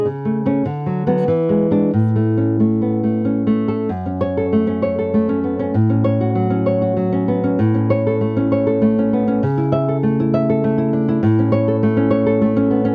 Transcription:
\new Staff \with { instrumentName = "Nylon-string guitar" } { \time 3/4 \key a \major \tempo 4 = 98 << { \tuplet 3/2 { r4 cis'8 r4 b8 r4 d'8 } | r2 \tuplet 3/2 { r4 a'8 } | \key fis \minor r8 cis''8 r2 | r8 cis''8 r2 |
r8 cis''8 r2 | r8 e''8 r2 | \key a \major r8 cis''8 r2 | } \\ { \tuplet 3/2 { cis8 a8 a8 d8 fis8 fis8 e8 gis8 gis8 } | \tuplet 3/2 { a,8 a8 cis'8 a8 b8 a8 cis'8 a4 } | fis,16 cis'8 a'16 a16 cis'16 cis''16 a'16 a16 cis'16 b16 cis'16 | a,16 cis'8 fis'16 fis16 cis'16 cis''16 fis'16 fis16 cis'16 b16 cis'16 |
a,16 cis'8 a'16 a16 cis'16 cis''16 a'16 a16 cis'16 b16 cis'16 | cis16 e'8 a'16 a16 e'16 e''16 a'16 a16 e'16 d'16 e'16 | a,16 cis'8 a'16 a16 cis'16 cis''16 a'16 a16 cis'16 b16 cis'16 | } >> }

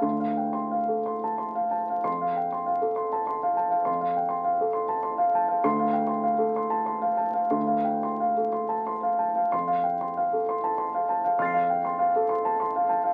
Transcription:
<<
  \new Staff \with { instrumentName = "Grand piano" } { \time 3/4 \key f \major \tempo 4 = 97 << { r2. | c'''8 r2 r8 | r2. | c'''8 r2 r8 |
r2. | c'''8 r2 r8 | <f''' a''' c''''>2. | } \\ { <f'' c'''>16 f''16 g''16 c'''16 f''16 a'16 c'''16 a''16 c'''16 f''16 a''16 f''16 | r16 f''16 g''16 c'''16 f''16 a'16 c'''16 a''16 c'''16 f''16 a''16 f''16 | c'''16 f''16 g''16 c'''16 f''16 a'16 c'''16 a''16 c'''16 f''16 a''16 f''16 | r16 f''16 g''16 c'''16 f''16 a'16 c'''16 a''16 c'''16 f''16 a''16 f''16 |
c'''16 f''16 g''16 c'''16 f''16 a'16 c'''16 a''16 c'''16 f''16 a''16 f''16 | r16 f''16 g''16 c'''16 f''16 a'16 c'''16 a''16 c'''16 f''16 a''16 f''16 | c'''16 f''16 g''16 c'''16 f''16 a'16 c'''16 a''16 c'''16 f''16 a''16 f''16 | } >> }
  \new Staff \with { instrumentName = "Grand piano" } { \clef bass \time 3/4 \key f \major d,2. | f,2. | f,2. | d,2. |
d,2. | f,2. | f,2. | }
>>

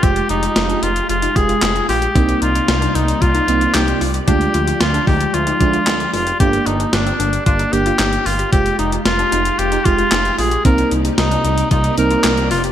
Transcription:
<<
  \new Staff \with { instrumentName = "Cor anglais" } { \time 4/4 \key c \minor \tempo 4 = 113 g'8 ees'4 f'8 f'8 aes'8 aes'8 g'8~ | g'8 f'4 ees'8 f'4 g'8 r8 | g'4 f'8 g'8 f'4. f'8 | g'8 ees'8 d'4 d'8 g'4 f'8 |
g'8 ees'8 f'4 g'8 f'4 aes'8 | bes'8 r8 ees'4 ees'8 bes'4 f'8 | }
  \new Staff \with { instrumentName = "Synth arpeggio sound" } { \time 4/4 \key c \minor c'8 ees'16 ees'8 d'16 ees'8 f'16 ees'8 f'16 ees'8 f'16 g'16 | c'8 ees'16 ees'8 d'16 ees'8 f'16 ees'8 f'16 ees'8 f'16 g'16 | d'8 f'16 f'8 d'16 ees'8 f'16 ees'8 f'16 ees'8 f'16 g'16 | bes8 d'16 d'8 c'16 d'8 f'16 ees'8 f'16 ees'8 f'16 g'16 |
c'8 ees'16 ees'8 d'16 ees'8 f'16 ees'8 f'16 ees'8 f'16 g'16 | c'8 ees'16 ees'8 d'16 ees'8 f'16 ees'8 f'16 ees'8 f'16 g'16 | }
  \new Staff \with { instrumentName = "FM electric piano" } { \time 4/4 \key c \minor <aes f' g'>4~ <aes f' g'>16 r4 r16 <aes f' g'>4 r8 | <bes c' ees'>4~ <bes c' ees'>16 r4 r16 <bes c' ees'>4 r8 | <aes d' f'>4~ <aes d' f'>16 r4 r16 <aes d' f'>4 r8 | <bes d' g'>4~ <bes d' g'>16 r4 r16 <bes d' g'>4 r8 |
<aes f' g'>4~ <aes f' g'>16 r4 r16 <aes f' g'>4 r8 | <bes c' ees'>4~ <bes c' ees'>16 r4 r16 <bes c' ees'>4 r8 | }
  \new Staff \with { instrumentName = "String machine" } { \time 4/4 \key c \minor << { <f' g'>1 | <c g ees' d''>1 | aes1 | bes1 |
<aes f'>1 | <c ees' d''>1 | } \\ { aes1 | bes1 | f1 | g'1~ |
g'1 | bes1 | } >> }
  \new Staff \with { instrumentName = "Analog synth bass" } { \clef bass \time 4/4 \key c \minor f,,8 f,,8 f,,8 f,,8 f,,8 f,,8 f,,8 bes,,8 | c,8 c,8 c,8 c,8 c,8 c,8 c,8 c,8 | d,8 d,8 d,8 d,8 d,8 d,8 d,8 f,,8 | g,,8 g,,8 g,,8 g,,8 g,,8 g,,8 g,,8 g,,8 |
f,,8 f,,8 f,,8 f,,8 f,,8 f,,8 f,,8 bes,,8 | c,8 c,8 c,8 c,8 c,8 c,8 c,8 f,,8 | }
  \new DrumStaff \with { instrumentName = "Drums" } \drummode { \time 4/4 <hh bd>16 hh16 hh16 hh16 <hh sn>16 hh16 hh16 hh16 hh16 hh16 <hh bd>16 hh16 <hc hh sn>16 hh16 hho16 hh16 | <hh bd>16 hh16 hh16 hh16 <hh sn>16 hh16 hh16 hh16 <hh bd>16 hh16 hh16 hh16 <hc hh sn>16 hh16 hho16 hh16 | <hh bd>16 hh16 hh16 hh16 <hh sn>16 hh16 <hho bd>16 hh16 hh16 hh16 <hh bd>16 hh16 <hc hh sn>16 hh16 hho16 hh16 | <hh bd>16 hh16 hh16 hh16 <hh sn>16 hh16 hh16 hh16 <hh bd>16 hh16 hh16 hh16 <hc hh sn>16 hh16 hho16 hh16 |
<hh bd>16 hh16 hh16 hh16 <hh sn>16 hh16 hh16 hh16 hh16 hh16 <hh bd>16 hh16 <hc hh sn>16 hh16 hho16 hh16 | <hh bd>16 hh16 hh16 hh16 <hh sn>16 hh16 hh16 hh16 <hh bd>16 hh16 hh16 hh16 <hc hh sn>16 hh16 hho16 hh16 | }
>>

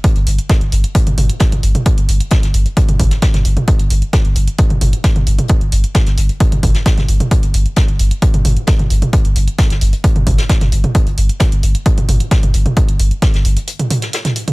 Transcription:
<<
  \new Staff \with { instrumentName = "Sub bass" } { \clef bass \time 4/4 \key c \minor \tempo 4 = 132 r16 g,,16 g,,16 r8 g,,16 g,,16 r8 g,,16 g,,16 r8 g,,16 g,,16 r16 | r16 g,,16 g,,16 r8 g,,16 g,,16 r8 g,,16 g,,16 r8 g,,16 g,,16 r16 | r16 g,,16 g,,16 r8 g,,16 g,,16 r8 g,,16 g,,16 r8 g,,16 g,,16 r16 | r16 g,,16 g,,16 r8 g,,16 g,,16 r8 g,,16 g,,16 r8 g,,16 g,,16 r16 |
r16 g,,16 g,,16 r8 g,,16 g,,16 r8 g,,16 g,,16 r8 g,,16 g,,16 r16 | r16 g,,16 g,,16 r8 g,,16 g,,16 r8 g,,16 g,,16 r8 g,,16 g,,16 r16 | r16 g,,16 g,,16 r8 g,,16 g,,16 r8 g,,16 g,,16 r8 g,,16 g,,16 r16 | r16 g,,16 g,,16 r8 g,,16 g,,16 r2 r16 | }
  \new DrumStaff \with { instrumentName = "Drums" } \drummode { \time 4/4 <hh bd>16 hh16 <hh hho>16 hh16 <hh bd sn>16 hh16 <hh hho>16 hh16 <hh bd>16 <hh toml>16 <hh hho toml>16 hh16 <hh bd sn>16 <hh toml>16 <hh hho>16 <hh toml>16 | <hh bd>16 hh16 <hh hho>16 hh16 <hh bd sn>16 <hh sn>16 <hh hho>16 hh16 <hh bd>16 <hh toml>16 <hh hho bd toml>16 <hh sn>16 <hh bd sn>16 <hh sn toml>16 <hh hho>16 <hh toml>16 | <hh bd>16 hh16 <hh hho>16 hh16 <hh bd sn>16 hh16 <hh hho>16 hh16 <hh bd>16 <hh toml>16 <hh hho toml>16 hh16 <hh bd sn>16 <hh toml>16 <hh hho>16 <hh toml>16 | <hh bd>16 hh16 <hh hho>16 hh16 <hh bd sn>16 <hh sn>16 <hh hho>16 hh16 <hh bd>16 <hh toml>16 <hh hho bd toml>16 <hh sn>16 <hh bd sn>16 <hh sn toml>16 <hh hho>16 <hh toml>16 |
<hh bd>16 hh16 <hh hho>16 hh16 <hh bd sn>16 hh16 <hh hho>16 hh16 <hh bd>16 <hh toml>16 <hh hho toml>16 hh16 <hh bd sn>16 <hh toml>16 <hh hho>16 <hh toml>16 | <hh bd>16 hh16 <hh hho>16 hh16 <hh bd sn>16 <hh sn>16 <hh hho>16 hh16 <hh bd>16 <hh toml>16 <hh hho bd toml>16 <hh sn>16 <hh bd sn>16 <hh sn toml>16 <hh hho>16 <hh toml>16 | <hh bd>16 hh16 <hh hho>16 hh16 <hh bd sn>16 hh16 <hh hho>16 hh16 <hh bd>16 <hh toml>16 <hh hho toml>16 hh16 <hh bd sn>16 <hh toml>16 <hh hho>16 <hh toml>16 | <hh bd>16 hh16 <hh hho>16 hh16 <hh bd sn>16 <hh sn>16 <hh hho>16 hh16 hh16 <hh toml>16 <hh hho toml>16 <hh sn>16 <hh sn>16 <hh sn toml>16 <hh hho>16 <hh toml>16 | }
>>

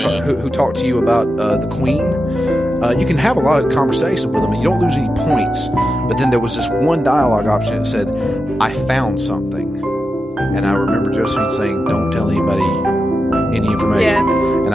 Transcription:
\new Staff \with { instrumentName = "Grand piano" } { \time 3/4 \key c \major \tempo 4 = 124 << { d''4 c''8 b'8 g'4 | e''8. d''16 c''8. b'16 c''4 | b'4 a'8 g'8 a'8 r8 | a''8. g''16 fis''8. e''16 fis''4 |
b''8. a''16 g''8. f''16 b'4 | f''8. e''16 d''8. c''16 b'4 | c''2 <c'' c'''>4 | <g'' g'''>8. f'''16 <e'' e'''>8. d'''16 <e'' e'''>4 |
<d'' d'''>4 <c'' c'''>8 <b' b''>8 <g' g''>4 | <e'' e'''>8. d'''16 <c'' c'''>8. b''16 <c'' c'''>4 | } \\ { e,8 e8 g8 c'8 e'8 c'8 | a,,8 e,8 g8 c'8 e'8 c'8 | c,8 c8 a8 c'8 e'8 c'8 | a,,8 a,8 c'8 d'8 fis'8 d'8 |
b,,8 b,8 b8 d'8 g'8 d'8 | a,,8 a,8 c'8 a,8 g,,8 <d' g'>8 | c,8 g,8 g8 e'8 g'8 e'8 | c,16 g,16 g16 c'16 e'16 g'16 c''16 g'16 c''16 g'16 e'16 c'16 |
e,16 e16 g16 c'16 e'16 c'16 g16 e16 g16 c'16 e'16 c'16 | a,,16 e,16 g16 c'16 e'16 g'16 e'16 c'16 e'16 g'16 e'16 c'16 | } >> }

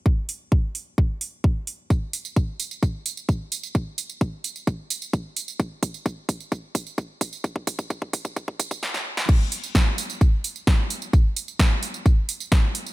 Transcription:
\new DrumStaff \with { instrumentName = "Drums" } \drummode { \time 4/4 \tempo 4 = 130 bd8 hho8 bd8 hho8 bd8 hho8 bd8 hho8 | <bd tamb>8 <hho tamb>16 tamb16 <bd tamb>8 <hho tamb>16 tamb16 <bd tamb>8 <hho tamb>16 tamb16 <bd tamb>8 <hho tamb>16 tamb16 | <bd tamb>8 <hho tamb>16 tamb16 <bd tamb>8 <hho tamb>16 tamb16 <bd tamb>8 <hho tamb>16 tamb16 <bd tamb>8 <hho tamb>16 tamb16 | <bd tamb>8 <hho bd tamb>16 tamb16 <bd tamb>8 <hho bd tamb>16 tamb16 <bd tamb>8 <hho bd tamb>16 tamb16 <bd tamb>8 <hho bd tamb>16 tamb16 |
<bd tamb>16 bd16 <hho bd tamb>16 <bd tamb>16 <bd tamb>16 bd16 <hho bd tamb>16 <bd tamb>16 <bd tamb>16 bd16 <hho bd tamb>16 <bd tamb>16 sn16 sn8 sn16 | <cymc bd tamb>8 <hho tamb>16 tamb16 <bd sn tamb>8 <hho tamb>16 tamb16 <bd tamb>8 <hho tamb>16 tamb16 <bd sn tamb>8 <hho tamb>16 tamb16 | <bd tamb>8 <hho tamb>16 tamb16 <bd sn tamb>8 <hho tamb>16 tamb16 <bd tamb>8 <hho tamb>16 tamb16 <bd sn tamb>8 <hho tamb>16 tamb16 | }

